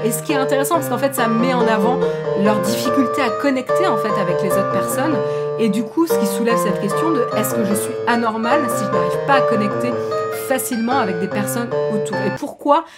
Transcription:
Already playing: D#3 G4
0.30 D3
0.74 C3
1.18 D#3 G4
1.39 F3
1.60 G3 A4
1.82 F3
2.02 D#3 A#4
2.25 D3
2.45 C3 C5
2.66 A#2
2.85 A2 D5
3.27 D#5
3.69 D3 D5
4.09 D#3 C5
4.29 D3
4.50 C3 D5
4.71 A#2
4.91 C3
5.12 D3
6.10 G3 A#4
6.50 F3 C5
6.70 D#3
6.91 D3 D5
7.31 C3 D#5
7.51 A#2
7.71 A2 E5
8.10 F#5
8.44 D#5
8.50 A#2 D5
8.71 C3
8.93 D3 C5
9.13 D#3
9.32 D3 D5
9.52 C3
9.71 A#2
9.92 A2
10.11 D#5
10.33 F5
10.72 G5
10.91 A2 F#5
11.32 C3
11.72 D3
12.13 C3 A5

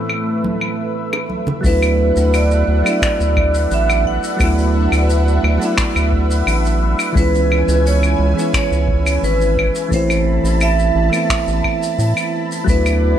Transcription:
Already playing: A2 E3 A3 B3 C4 E4 B4 E5
0.09 claves
0.44 high conga
0.61 claves
1.13 high bongo, claves
1.30 high conga
1.47 high bongo, low conga
1.61 D2 F#3 A3 B3 B4 F#5, kick, shaker
1.65 D4 E4 B4 E5, open hi-hat
1.82 open hi-hat, claves, shaker
2.16 D2, open hi-hat, shaker
2.33 D5, open hi-hat, claves, shaker
2.51 shaker
2.68 D2
2.82 F#3 A3 B3, open hi-hat, claves, shaker
2.88 D4 E4
3.02 D5, finger snap, kick, open hi-hat, shaker
3.20 D2, shaker
3.36 kick, claves
3.54 open hi-hat, shaker
3.71 A1 E5, open hi-hat, shaker
3.89 open hi-hat, claves, shaker
4.05 F#5, kick
4.24 open hi-hat, shaker
4.37 D2 F#3 A3 B3, kick, open hi-hat, claves, shaker
4.42 D4 E4
4.58 open hi-hat, shaker
4.92 D2, open hi-hat, claves, shaker
5.09 open hi-hat, shaker
5.28 shaker
5.44 D2, claves
5.58 F#3 A3 B3, open hi-hat, shaker
5.63 D4 E4
5.78 finger snap, kick, open hi-hat, shaker
5.96 D2, claves, shaker
6.12 kick
6.31 open hi-hat, shaker
6.47 A1, open hi-hat, claves, shaker
6.64 open hi-hat, shaker
6.99 open hi-hat, claves, shaker
7.13 C#2 E3 G#3 B3 C#4 G#5, kick
7.17 C#4 E4 B4, open hi-hat, shaker
7.34 open hi-hat, shaker
7.52 claves
7.68 C#2, open hi-hat, shaker
7.86 C#5, open hi-hat, shaker
8.03 claves, shaker
8.19 C#2
8.34 E3 G#3 B3
8.38 C#4 E4, open hi-hat, shaker
8.54 C#5, finger snap, kick, open hi-hat, claves, shaker
8.71 C#2, shaker
8.88 kick
9.06 open hi-hat, claves, shaker
9.22 G#1 B4, open hi-hat, shaker
9.41 open hi-hat, shaker
9.57 kick, claves
9.75 open hi-hat, shaker
9.88 A1 E3 A3 E4 A5 B5, kick, shaker
9.93 C4 E4 C5, open hi-hat
10.10 open hi-hat, claves, shaker
10.44 A1, open hi-hat, shaker
10.61 E5, open hi-hat, claves, shaker
10.79 shaker
10.95 A1
11.10 E3 A3 B3, claves, shaker
11.14 C4 E4, open hi-hat
11.30 finger snap, kick, open hi-hat, shaker
11.47 A1, shaker
11.64 kick, claves
11.83 open hi-hat, shaker
11.98 A2, open hi-hat, shaker
12.16 open hi-hat, claves, shaker
12.52 open hi-hat, shaker
12.64 D2 F#3 A3 B3 D5 F#5, kick, open hi-hat, shaker
12.69 D4 E4 B4
12.85 open hi-hat, claves, shaker

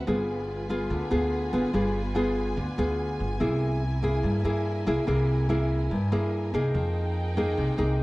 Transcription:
0.06 G1 G3 B3 F4 G#4 B4 G#5
0.69 B3 F4 G#4
0.90 D2 D3
1.11 D2 B3 F4 G#4
1.53 G1 B3 F4 G#4
1.73 G1 G3 B3 F4 G#4
2.15 B3 F4 G#4
2.57 D2 D3
2.78 D2 B3 F4 G#4
3.20 G1
3.40 C2 C3 A#3 E4 G#4 A#4
4.03 A#3 E4 G#4
4.23 G2
4.44 G2 A#3 E4 G#4
4.87 C2 A#3 E4 G#4
5.07 C2 C3 A#3 E4 G#4
5.49 A#3 E4 G#4
5.91 G2
6.12 G2 A#3 E4 G#4
6.54 C2 A#3 D#4 G#4
6.74 F2 F3 D#4 G#4 G5
7.37 A#3 D#4 G#4
7.57 C2 C3
7.78 C2 A#3 D#4 G#4

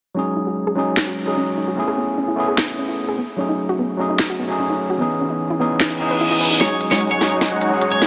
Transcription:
0.15 F#3 G#3 C#4 D#4
0.19 G#4
0.37 D#4
0.47 F#4
0.67 G#4
0.75 F#3 G#3 C#4 D#4
0.79 G#4
0.97 D#4, snare, clap
1.07 F#4
1.25 F#3 G#3 C#4 D#4 G#4
1.29 G#4
1.37 C#4
1.58 D#4
1.68 F#4
1.75 A3 B3 C#4 E4
1.80 G#4
1.88 G#4
1.98 B3
2.18 C#4
2.28 E4
2.36 A3 B3 C#4 E4 G#4
2.48 G#4
2.58 B3, snare, clap
2.78 C#4
2.88 E4
3.08 G#4
3.18 B3
3.37 F#3 A3 C#4 D#4
3.41 G#4
3.49 D#4
3.69 F#4
3.79 B3
3.97 F#3 A3 C#4 D#4 G#4
4.10 D#4
4.19 snare, clap
4.30 F#4
4.39 B3
4.48 F#3 A3 C#4 D#4 G#4
4.60 C#4
4.70 D#4
4.90 F#4
4.98 E3 B3 C#4 D#4
5.02 G#4
5.20 C#4
5.30 D#4
5.50 E4
5.59 E3 B3 C#4 D#4 G#4
5.80 C#4, snare, clap, reverse cymbal
5.90 D#4
5.99 E3 B3 C#4 D#4 G#4
6.11 B4
6.21 E4
6.30 E3 B3 C#4 D#4 E4 G#4
6.41 B4
6.51 D#4
6.59 F#3 G#3 C#4 D#4 F#4 C#5 G#5, snare, closed hi-hat, riser
6.63 G#4
6.81 closed hi-hat
6.91 G#3 D#4 F#4 C#5 G#5, snare
7.01 closed hi-hat
7.11 C#5, closed hi-hat
7.19 F#3 G#3 C#4 D#4 F#4 G#4 C#5 G#5, snare, closed hi-hat
7.24 closed hi-hat
7.28 closed hi-hat
7.41 snare, closed hi-hat
7.52 G#3 D#4 F#4 C#5 F#5
7.61 closed hi-hat
7.69 F#3 G#3 C#4 D#4 G#4
7.82 G#3 D#4 F#4 C#5 C#6, closed hi-hat
7.91 C#5
8.02 snare, closed hi-hat

